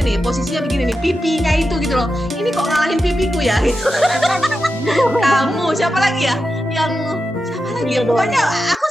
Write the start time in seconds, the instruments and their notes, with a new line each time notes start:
0.01 808-style bass A#1, ambient pad D3 F3 A#3, grand piano F3, flute A#4, kick, closed hi-hat
0.24 flute C5, closed hi-hat
0.47 grand piano D4, flute D5, closed hi-hat
0.70 808-style bass A#1, grand piano F4, closed hi-hat
0.81 flute E5
0.93 grand piano F5, flute F5, clap, closed hi-hat
1.04 808-style bass F2
1.16 grand piano F4, flute F5
1.38 808-style bass A#1, grand piano D4, closed hi-hat
1.50 808-style bass A#1, kick
1.61 grand piano A#3, closed hi-hat
1.84 grand piano F3, flute A#4, closed hi-hat
2.07 flute C5
2.30 grand piano D4, flute D5, closed hi-hat
2.53 grand piano F4, closed hi-hat, open hi-hat
2.59 closed hi-hat
2.65 flute E5, closed hi-hat
2.70 closed hi-hat
2.76 grand piano F5, flute F5, clap
2.99 808-style bass A#1, grand piano F4, flute F5, kick, closed hi-hat
3.10 closed hi-hat
3.22 808-style bass A#1, grand piano D4, closed hi-hat
3.33 closed hi-hat
3.45 808-style bass A#2, grand piano A#3, open hi-hat
3.56 808-style bass A#1, kick
3.68 ambient pad A2 E3 C4 G4, grand piano G3, flute A4, downlifter
3.91 flute A#4
4.13 grand piano C4, flute C5
4.36 grand piano E4
4.48 flute D5
4.59 grand piano G4, flute E5
4.82 grand piano E4, flute E5
5.05 grand piano C4
5.28 grand piano A3
5.51 grand piano G3, flute A4
5.74 flute A#4
5.97 grand piano C4, flute C5
6.20 grand piano E4
6.31 flute D5
6.42 grand piano G4, flute E5
6.65 grand piano E4, flute E5
6.88 grand piano C4
7.11 grand piano A3
7.34 ambient pad A#2 F3 D4 A#4, grand piano F3, flute A#4
7.57 flute C5
7.80 grand piano D4, flute D5
8.03 grand piano F4
8.14 flute E5
8.26 flute F5, grand piano F5
8.48 grand piano F4, flute F5
8.71 grand piano D4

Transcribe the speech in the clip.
nih, posisinya begini nih, pipinya itu gitu loh. Ini kok ngalahin pipiku ya gitu. kamu siapa lagi ya? Yang siapa lagi ya? Pokoknya ya? aku